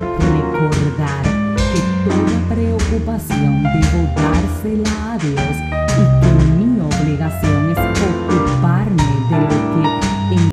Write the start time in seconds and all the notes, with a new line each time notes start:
0.02 F4, muted upright bass stroke
0.17 D#2 F#3 C#4 F4, brush sweep, snare
0.21 A#3 F4 F#4
0.54 A#4
0.71 F2, snare, hi-hat pedal
1.06 snare
1.23 G#2 D5, brush sweep, snare
1.56 B4, kick, crash
1.60 C5
1.75 F#2, hi-hat pedal
2.09 F3 G3 C4 D#4, snare
2.27 F2, brush sweep, snare
2.79 D#2, snare, hi-hat pedal
3.30 C#2 G5, brush sweep, snare
3.65 F5
3.81 D#2, snare, hi-hat pedal
4.16 E3 G3 A#3 D4, snare
4.32 E2, brush sweep, snare
4.68 muted upright bass stroke
4.85 D2, snare, hi-hat pedal
5.19 snare
5.36 D#2 G5, brush sweep, snare
5.72 D#5
5.88 C2, snare, hi-hat pedal
6.22 F3 A3 C4 E4, snare
6.38 D2, brush sweep, snare
6.90 F2 F5, snare, hi-hat pedal
7.25 E5
7.42 G2 D5, brush sweep, snare
7.76 E3 F3 A3 C4 F5, kick
7.94 F2, snare, hi-hat pedal
8.28 G3 A#3 D4 G4, snare
8.45 C3, brush sweep, snare
8.81 muted upright bass stroke
8.98 A#2 A#5, snare, hi-hat pedal
9.32 G3 D4 E4 A#4 A5
9.49 A2 G5, brush sweep, snare
9.84 A#5
10.01 G2, snare, hi-hat pedal
10.36 snare